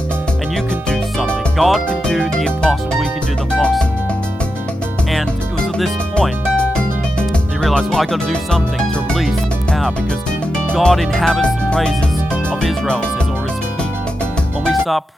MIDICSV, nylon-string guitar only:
0, 0, Header, 1, 2, 480
1, 0, Start_track
1, 0, Tempo, 587084
1, 707, Time_signature, 4, 2, 24, 8
1, 12145, End_track
2, 0, Start_track
2, 0, Title_t, "Nylon-string guitar"
2, 0, Program_c, 0, 24
2, 0, Note_on_c, 0, 51, 49
2, 0, Note_on_c, 0, 61, 61
2, 0, Note_on_c, 0, 67, 61
2, 0, Note_on_c, 0, 72, 67
2, 189, Note_off_c, 0, 61, 0
2, 191, Note_off_c, 0, 67, 0
2, 193, Note_off_c, 0, 72, 0
2, 200, Note_off_c, 0, 51, 0
2, 224, Note_on_c, 0, 46, 53
2, 225, Note_on_c, 0, 61, 56
2, 229, Note_on_c, 0, 67, 51
2, 232, Note_on_c, 0, 72, 60
2, 367, Note_off_c, 0, 61, 0
2, 368, Note_off_c, 0, 67, 0
2, 370, Note_off_c, 0, 72, 0
2, 453, Note_on_c, 0, 61, 61
2, 458, Note_on_c, 0, 67, 54
2, 460, Note_on_c, 0, 72, 58
2, 616, Note_off_c, 0, 61, 0
2, 616, Note_off_c, 0, 67, 0
2, 618, Note_off_c, 0, 72, 0
2, 683, Note_off_c, 0, 46, 0
2, 703, Note_on_c, 0, 56, 52
2, 705, Note_on_c, 0, 63, 52
2, 706, Note_on_c, 0, 67, 52
2, 710, Note_on_c, 0, 72, 56
2, 847, Note_off_c, 0, 63, 0
2, 849, Note_off_c, 0, 67, 0
2, 850, Note_off_c, 0, 72, 0
2, 934, Note_on_c, 0, 63, 61
2, 939, Note_on_c, 0, 67, 58
2, 941, Note_on_c, 0, 72, 57
2, 1163, Note_off_c, 0, 56, 0
2, 1167, Note_off_c, 0, 63, 0
2, 1169, Note_off_c, 0, 67, 0
2, 1170, Note_off_c, 0, 72, 0
2, 1184, Note_on_c, 0, 51, 52
2, 1310, Note_on_c, 0, 63, 58
2, 1317, Note_on_c, 0, 67, 60
2, 1318, Note_on_c, 0, 72, 68
2, 1512, Note_off_c, 0, 63, 0
2, 1514, Note_off_c, 0, 67, 0
2, 1516, Note_off_c, 0, 72, 0
2, 1529, Note_on_c, 0, 63, 59
2, 1533, Note_on_c, 0, 67, 59
2, 1537, Note_on_c, 0, 72, 69
2, 1621, Note_off_c, 0, 63, 0
2, 1624, Note_off_c, 0, 67, 0
2, 1625, Note_off_c, 0, 72, 0
2, 1644, Note_off_c, 0, 51, 0
2, 1662, Note_on_c, 0, 56, 53
2, 1666, Note_on_c, 0, 63, 50
2, 1667, Note_on_c, 0, 67, 51
2, 1671, Note_on_c, 0, 72, 56
2, 1809, Note_off_c, 0, 63, 0
2, 1810, Note_off_c, 0, 67, 0
2, 1812, Note_off_c, 0, 72, 0
2, 1902, Note_on_c, 0, 63, 58
2, 1905, Note_on_c, 0, 67, 55
2, 1909, Note_on_c, 0, 72, 58
2, 2124, Note_off_c, 0, 56, 0
2, 2133, Note_off_c, 0, 63, 0
2, 2133, Note_off_c, 0, 67, 0
2, 2136, Note_off_c, 0, 72, 0
2, 2148, Note_on_c, 0, 51, 58
2, 2275, Note_on_c, 0, 63, 61
2, 2279, Note_on_c, 0, 67, 58
2, 2281, Note_on_c, 0, 72, 64
2, 2596, Note_off_c, 0, 63, 0
2, 2597, Note_off_c, 0, 67, 0
2, 2599, Note_off_c, 0, 72, 0
2, 2607, Note_off_c, 0, 51, 0
2, 2631, Note_on_c, 0, 48, 53
2, 2635, Note_on_c, 0, 58, 50
2, 2636, Note_on_c, 0, 61, 57
2, 2640, Note_on_c, 0, 64, 59
2, 2715, Note_off_c, 0, 58, 0
2, 2716, Note_off_c, 0, 61, 0
2, 2718, Note_off_c, 0, 64, 0
2, 2759, Note_on_c, 0, 58, 56
2, 2762, Note_on_c, 0, 61, 58
2, 2768, Note_on_c, 0, 64, 65
2, 3079, Note_off_c, 0, 58, 0
2, 3081, Note_off_c, 0, 61, 0
2, 3082, Note_off_c, 0, 64, 0
2, 3090, Note_off_c, 0, 48, 0
2, 3112, Note_on_c, 0, 55, 54
2, 3115, Note_on_c, 0, 61, 55
2, 3116, Note_on_c, 0, 58, 57
2, 3121, Note_on_c, 0, 64, 60
2, 3255, Note_off_c, 0, 58, 0
2, 3257, Note_off_c, 0, 61, 0
2, 3258, Note_off_c, 0, 64, 0
2, 3342, Note_on_c, 0, 58, 59
2, 3345, Note_on_c, 0, 61, 55
2, 3350, Note_on_c, 0, 64, 61
2, 3570, Note_off_c, 0, 55, 0
2, 3596, Note_on_c, 0, 48, 52
2, 3670, Note_off_c, 0, 58, 0
2, 3673, Note_off_c, 0, 61, 0
2, 3674, Note_off_c, 0, 64, 0
2, 3717, Note_on_c, 0, 58, 58
2, 3721, Note_on_c, 0, 61, 63
2, 3726, Note_on_c, 0, 64, 65
2, 4039, Note_off_c, 0, 58, 0
2, 4040, Note_off_c, 0, 61, 0
2, 4043, Note_off_c, 0, 64, 0
2, 4052, Note_off_c, 0, 48, 0
2, 4073, Note_on_c, 0, 55, 54
2, 4074, Note_on_c, 0, 58, 58
2, 4079, Note_on_c, 0, 61, 57
2, 4081, Note_on_c, 0, 64, 67
2, 4216, Note_off_c, 0, 58, 0
2, 4217, Note_off_c, 0, 61, 0
2, 4220, Note_off_c, 0, 64, 0
2, 4306, Note_on_c, 0, 58, 56
2, 4310, Note_on_c, 0, 61, 56
2, 4314, Note_on_c, 0, 64, 64
2, 4466, Note_off_c, 0, 58, 0
2, 4468, Note_off_c, 0, 61, 0
2, 4470, Note_off_c, 0, 64, 0
2, 4532, Note_off_c, 0, 55, 0
2, 4558, Note_on_c, 0, 53, 55
2, 4558, Note_on_c, 0, 56, 51
2, 4562, Note_on_c, 0, 63, 60
2, 4564, Note_on_c, 0, 67, 60
2, 4639, Note_off_c, 0, 56, 0
2, 4640, Note_off_c, 0, 63, 0
2, 4642, Note_off_c, 0, 67, 0
2, 4683, Note_on_c, 0, 56, 59
2, 4686, Note_on_c, 0, 63, 56
2, 4691, Note_on_c, 0, 67, 61
2, 5002, Note_off_c, 0, 56, 0
2, 5004, Note_off_c, 0, 63, 0
2, 5006, Note_off_c, 0, 67, 0
2, 5014, Note_off_c, 0, 53, 0
2, 5037, Note_on_c, 0, 48, 52
2, 5041, Note_on_c, 0, 63, 55
2, 5042, Note_on_c, 0, 56, 49
2, 5047, Note_on_c, 0, 67, 62
2, 5348, Note_off_c, 0, 56, 0
2, 5349, Note_off_c, 0, 63, 0
2, 5350, Note_off_c, 0, 67, 0
2, 5494, Note_off_c, 0, 48, 0
2, 5515, Note_on_c, 0, 53, 54
2, 5518, Note_on_c, 0, 56, 55
2, 5524, Note_on_c, 0, 67, 52
2, 5525, Note_on_c, 0, 63, 56
2, 5743, Note_off_c, 0, 56, 0
2, 5744, Note_off_c, 0, 63, 0
2, 5746, Note_off_c, 0, 67, 0
2, 5862, Note_on_c, 0, 56, 65
2, 5868, Note_on_c, 0, 63, 61
2, 5868, Note_on_c, 0, 67, 62
2, 5973, Note_off_c, 0, 53, 0
2, 5997, Note_on_c, 0, 48, 54
2, 6192, Note_off_c, 0, 56, 0
2, 6193, Note_off_c, 0, 63, 0
2, 6194, Note_off_c, 0, 67, 0
2, 6228, Note_on_c, 0, 56, 57
2, 6231, Note_on_c, 0, 63, 61
2, 6236, Note_on_c, 0, 67, 63
2, 6314, Note_off_c, 0, 56, 0
2, 6317, Note_off_c, 0, 63, 0
2, 6318, Note_off_c, 0, 67, 0
2, 6338, Note_on_c, 0, 56, 66
2, 6344, Note_on_c, 0, 62, 71
2, 6346, Note_on_c, 0, 66, 71
2, 6454, Note_off_c, 0, 48, 0
2, 6477, Note_on_c, 0, 52, 58
2, 6550, Note_off_c, 0, 56, 0
2, 6551, Note_off_c, 0, 62, 0
2, 6554, Note_off_c, 0, 66, 0
2, 6604, Note_on_c, 0, 56, 53
2, 6609, Note_on_c, 0, 62, 57
2, 6610, Note_on_c, 0, 66, 61
2, 6923, Note_off_c, 0, 56, 0
2, 6924, Note_off_c, 0, 62, 0
2, 6926, Note_off_c, 0, 66, 0
2, 6933, Note_off_c, 0, 52, 0
2, 6955, Note_on_c, 0, 47, 52
2, 6958, Note_on_c, 0, 56, 55
2, 6960, Note_on_c, 0, 62, 56
2, 6964, Note_on_c, 0, 66, 63
2, 7098, Note_off_c, 0, 56, 0
2, 7100, Note_off_c, 0, 62, 0
2, 7102, Note_off_c, 0, 66, 0
2, 7186, Note_on_c, 0, 56, 58
2, 7191, Note_on_c, 0, 62, 56
2, 7192, Note_on_c, 0, 66, 57
2, 7413, Note_off_c, 0, 47, 0
2, 7417, Note_off_c, 0, 56, 0
2, 7418, Note_off_c, 0, 62, 0
2, 7420, Note_off_c, 0, 66, 0
2, 7436, Note_on_c, 0, 52, 52
2, 7566, Note_on_c, 0, 56, 63
2, 7571, Note_on_c, 0, 62, 64
2, 7573, Note_on_c, 0, 66, 69
2, 7884, Note_off_c, 0, 56, 0
2, 7884, Note_off_c, 0, 62, 0
2, 7887, Note_off_c, 0, 66, 0
2, 7893, Note_off_c, 0, 52, 0
2, 7915, Note_on_c, 0, 47, 56
2, 7919, Note_on_c, 0, 56, 58
2, 7920, Note_on_c, 0, 62, 60
2, 7924, Note_on_c, 0, 66, 65
2, 8119, Note_off_c, 0, 56, 0
2, 8120, Note_off_c, 0, 62, 0
2, 8122, Note_off_c, 0, 66, 0
2, 8147, Note_on_c, 0, 56, 64
2, 8151, Note_on_c, 0, 62, 63
2, 8156, Note_on_c, 0, 66, 67
2, 8307, Note_off_c, 0, 56, 0
2, 8309, Note_off_c, 0, 62, 0
2, 8310, Note_off_c, 0, 66, 0
2, 8372, Note_off_c, 0, 47, 0
2, 8393, Note_on_c, 0, 51, 57
2, 8397, Note_on_c, 0, 55, 57
2, 8401, Note_on_c, 0, 65, 59
2, 8403, Note_on_c, 0, 62, 57
2, 8468, Note_off_c, 0, 55, 0
2, 8469, Note_off_c, 0, 62, 0
2, 8471, Note_off_c, 0, 65, 0
2, 8522, Note_on_c, 0, 55, 60
2, 8527, Note_on_c, 0, 62, 56
2, 8529, Note_on_c, 0, 65, 66
2, 8841, Note_off_c, 0, 55, 0
2, 8843, Note_off_c, 0, 62, 0
2, 8844, Note_off_c, 0, 65, 0
2, 8851, Note_off_c, 0, 51, 0
2, 8877, Note_on_c, 0, 46, 55
2, 8878, Note_on_c, 0, 55, 58
2, 8881, Note_on_c, 0, 62, 58
2, 8887, Note_on_c, 0, 65, 56
2, 9078, Note_off_c, 0, 55, 0
2, 9080, Note_off_c, 0, 62, 0
2, 9081, Note_off_c, 0, 65, 0
2, 9105, Note_on_c, 0, 55, 57
2, 9110, Note_on_c, 0, 62, 55
2, 9113, Note_on_c, 0, 65, 66
2, 9333, Note_off_c, 0, 46, 0
2, 9354, Note_on_c, 0, 51, 52
2, 9432, Note_off_c, 0, 55, 0
2, 9433, Note_off_c, 0, 62, 0
2, 9436, Note_off_c, 0, 65, 0
2, 9481, Note_on_c, 0, 55, 70
2, 9485, Note_on_c, 0, 62, 62
2, 9487, Note_on_c, 0, 65, 74
2, 9799, Note_off_c, 0, 55, 0
2, 9801, Note_off_c, 0, 62, 0
2, 9802, Note_off_c, 0, 65, 0
2, 9810, Note_off_c, 0, 51, 0
2, 9835, Note_on_c, 0, 46, 61
2, 9838, Note_on_c, 0, 55, 55
2, 9839, Note_on_c, 0, 62, 57
2, 9844, Note_on_c, 0, 65, 68
2, 9976, Note_off_c, 0, 55, 0
2, 9978, Note_off_c, 0, 62, 0
2, 9979, Note_off_c, 0, 65, 0
2, 10064, Note_on_c, 0, 55, 63
2, 10068, Note_on_c, 0, 62, 62
2, 10072, Note_on_c, 0, 65, 59
2, 10289, Note_off_c, 0, 55, 0
2, 10290, Note_off_c, 0, 46, 0
2, 10292, Note_off_c, 0, 62, 0
2, 10293, Note_off_c, 0, 65, 0
2, 10312, Note_on_c, 0, 50, 59
2, 10315, Note_on_c, 0, 56, 57
2, 10316, Note_on_c, 0, 60, 55
2, 10320, Note_on_c, 0, 65, 68
2, 10386, Note_off_c, 0, 56, 0
2, 10387, Note_off_c, 0, 60, 0
2, 10388, Note_off_c, 0, 65, 0
2, 10440, Note_on_c, 0, 56, 60
2, 10444, Note_on_c, 0, 60, 58
2, 10451, Note_on_c, 0, 65, 59
2, 10758, Note_off_c, 0, 56, 0
2, 10760, Note_off_c, 0, 60, 0
2, 10761, Note_off_c, 0, 65, 0
2, 10768, Note_off_c, 0, 50, 0
2, 10793, Note_on_c, 0, 50, 59
2, 10797, Note_on_c, 0, 56, 58
2, 10797, Note_on_c, 0, 60, 51
2, 10803, Note_on_c, 0, 65, 69
2, 11234, Note_off_c, 0, 56, 0
2, 11236, Note_off_c, 0, 60, 0
2, 11238, Note_off_c, 0, 65, 0
2, 11248, Note_off_c, 0, 50, 0
2, 11269, Note_on_c, 0, 43, 51
2, 11270, Note_on_c, 0, 53, 50
2, 11273, Note_on_c, 0, 59, 62
2, 11277, Note_on_c, 0, 62, 53
2, 11591, Note_off_c, 0, 53, 0
2, 11593, Note_off_c, 0, 59, 0
2, 11595, Note_off_c, 0, 62, 0
2, 11612, Note_on_c, 0, 53, 62
2, 11615, Note_on_c, 0, 59, 59
2, 11620, Note_on_c, 0, 62, 75
2, 11725, Note_off_c, 0, 43, 0
2, 11752, Note_on_c, 0, 50, 63
2, 11942, Note_off_c, 0, 53, 0
2, 11944, Note_off_c, 0, 59, 0
2, 11946, Note_off_c, 0, 62, 0
2, 11981, Note_on_c, 0, 53, 58
2, 11987, Note_on_c, 0, 59, 59
2, 11989, Note_on_c, 0, 62, 66
2, 12140, Note_off_c, 0, 53, 0
2, 12141, Note_off_c, 0, 59, 0
2, 12144, Note_off_c, 0, 62, 0
2, 12145, Note_off_c, 0, 50, 0
2, 12145, End_track
0, 0, End_of_file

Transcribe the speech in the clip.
and you can do something. God can do the impossible, we can do the possible. And it was at this point they realized, well, I got to do something to release power because God inhabits the praises of Israel, it says, or his people. When we start